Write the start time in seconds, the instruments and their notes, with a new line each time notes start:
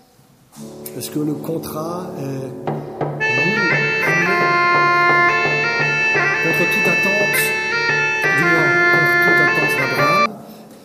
0.58 pipe organ D2 A2
2.67 pipe organ D2 A2, frame drum
3.01 frame drum
3.20 bagpipes A4, frame drum
3.37 frame drum
3.55 bagpipes A#4, frame drum
3.70 bagpipes A4 C5, frame drum
4.03 bagpipes C5
4.07 bagpipes G4, frame drum
4.22 bagpipes A4, frame drum
4.26 bagpipes F4
4.40 frame drum
4.74 frame drum
5.09 frame drum
5.27 bagpipes A4, frame drum
5.45 frame drum
5.63 bagpipes A#4, frame drum
5.79 bagpipes A4, frame drum
5.97 frame drum
6.14 bagpipes G4, frame drum
6.20 bagpipes F4
6.24 bagpipes G4
6.34 bagpipes A4
6.50 frame drum
6.85 pipe organ D2 A2, frame drum
7.20 frame drum
7.34 bagpipes C5, frame drum
7.38 bagpipes A4
7.72 bagpipes A#4, frame drum
7.89 bagpipes A4, frame drum
8.23 bagpipes G4, frame drum
8.41 bagpipes F4, frame drum
8.58 frame drum
8.76 frame drum
8.93 frame drum
9.27 frame drum
9.45 bagpipes A4, frame drum
9.62 frame drum
9.78 bagpipes C5, frame drum
9.82 bagpipes A#4
9.97 bagpipes D5, frame drum
10.16 frame drum